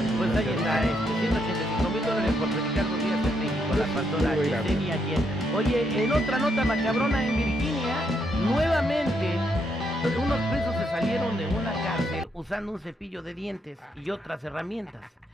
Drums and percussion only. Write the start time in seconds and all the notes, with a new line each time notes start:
0.08 ride
0.34 kick, snare, ride
0.59 ride
0.82 kick, snare, ride
1.06 ride
1.30 kick, snare, ride
1.55 ride
1.79 kick, snare, ride
2.03 ride
2.27 kick, snare, ride
2.51 ride
2.76 kick, snare, ride
3.00 ride
3.24 kick, snare, ride
3.48 ride
3.73 kick, snare, ride
3.97 ride
4.20 kick, snare, ride
4.44 ride
4.68 kick, snare, ride
4.92 ride
5.16 kick, snare, ride
5.41 ride
5.65 kick, snare, ride
5.90 ride
6.14 kick, snare, ride
6.39 ride
6.63 kick, snare
6.88 high tom
7.00 high tom
7.11 kick, mid tom
7.35 floor tom
7.47 floor tom
7.60 kick, crash
8.08 snare, crash
8.33 kick
8.57 kick, crash
9.06 snare, crash
9.55 kick, crash
10.04 snare, crash
10.28 kick
10.53 kick, crash
11.02 snare, crash
11.51 kick, crash
11.98 snare, crash